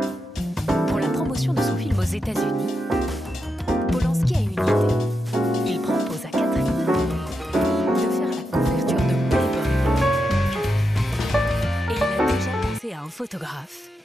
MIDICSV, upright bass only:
0, 0, Header, 1, 3, 480
1, 0, Start_track
1, 0, Tempo, 331858
1, 45, Time_signature, 3, 2, 24, 8
1, 18494, End_track
2, 0, Start_track
2, 0, Title_t, "Upright bass"
2, 0, Program_c, 0, 32
2, 533, Note_on_c, 0, 53, 87
2, 815, Note_off_c, 0, 53, 0
2, 823, Note_on_c, 0, 51, 104
2, 994, Note_off_c, 0, 51, 0
2, 1003, Note_on_c, 0, 52, 106
2, 1288, Note_off_c, 0, 52, 0
2, 1297, Note_on_c, 0, 51, 97
2, 1486, Note_off_c, 0, 51, 0
2, 1486, Note_on_c, 0, 50, 84
2, 1637, Note_off_c, 0, 50, 0
2, 1637, Note_on_c, 0, 51, 91
2, 1796, Note_off_c, 0, 51, 0
2, 1813, Note_on_c, 0, 50, 85
2, 1950, Note_off_c, 0, 50, 0
2, 1959, Note_on_c, 0, 48, 82
2, 2248, Note_off_c, 0, 48, 0
2, 2257, Note_on_c, 0, 46, 82
2, 2441, Note_off_c, 0, 46, 0
2, 2441, Note_on_c, 0, 45, 77
2, 2745, Note_off_c, 0, 45, 0
2, 2753, Note_on_c, 0, 43, 88
2, 2919, Note_off_c, 0, 43, 0
2, 2928, Note_on_c, 0, 41, 84
2, 3211, Note_off_c, 0, 41, 0
2, 3219, Note_on_c, 0, 38, 90
2, 3326, Note_off_c, 0, 38, 0
2, 5331, Note_on_c, 0, 55, 89
2, 5614, Note_off_c, 0, 55, 0
2, 5622, Note_on_c, 0, 53, 100
2, 5794, Note_off_c, 0, 53, 0
2, 5807, Note_on_c, 0, 52, 97
2, 6102, Note_off_c, 0, 52, 0
2, 6111, Note_on_c, 0, 47, 87
2, 6272, Note_off_c, 0, 47, 0
2, 6281, Note_on_c, 0, 44, 76
2, 6439, Note_off_c, 0, 44, 0
2, 6452, Note_on_c, 0, 40, 71
2, 6613, Note_off_c, 0, 40, 0
2, 6613, Note_on_c, 0, 42, 68
2, 6764, Note_off_c, 0, 42, 0
2, 6764, Note_on_c, 0, 44, 69
2, 7067, Note_off_c, 0, 44, 0
2, 7084, Note_on_c, 0, 46, 86
2, 8151, Note_off_c, 0, 46, 0
2, 9484, Note_on_c, 0, 49, 81
2, 9644, Note_off_c, 0, 49, 0
2, 9661, Note_on_c, 0, 52, 98
2, 10389, Note_off_c, 0, 52, 0
2, 12359, Note_on_c, 0, 48, 70
2, 12521, Note_off_c, 0, 48, 0
2, 12533, Note_on_c, 0, 51, 84
2, 12896, Note_off_c, 0, 51, 0
2, 12996, Note_on_c, 0, 48, 91
2, 13465, Note_off_c, 0, 48, 0
2, 13472, Note_on_c, 0, 41, 95
2, 13766, Note_off_c, 0, 41, 0
2, 13957, Note_on_c, 0, 36, 92
2, 14425, Note_off_c, 0, 36, 0
2, 14431, Note_on_c, 0, 29, 86
2, 14899, Note_off_c, 0, 29, 0
2, 14908, Note_on_c, 0, 30, 89
2, 15204, Note_off_c, 0, 30, 0
2, 15392, Note_on_c, 0, 32, 95
2, 15863, Note_off_c, 0, 32, 0
2, 15869, Note_on_c, 0, 34, 96
2, 16341, Note_off_c, 0, 34, 0
2, 16348, Note_on_c, 0, 33, 95
2, 16815, Note_off_c, 0, 33, 0
2, 16824, Note_on_c, 0, 41, 89
2, 17298, Note_off_c, 0, 41, 0
2, 17309, Note_on_c, 0, 38, 95
2, 17780, Note_off_c, 0, 38, 0
2, 17789, Note_on_c, 0, 42, 91
2, 18260, Note_off_c, 0, 42, 0
2, 18268, Note_on_c, 0, 45, 84
2, 18494, Note_off_c, 0, 45, 0
2, 18494, End_track
3, 0, Start_track
3, 0, Title_t, "Muted upright bass strokes"
3, 13779, Note_on_c, 9, 29, 35
3, 13924, Note_off_c, 9, 29, 0
3, 18494, End_track
0, 0, End_of_file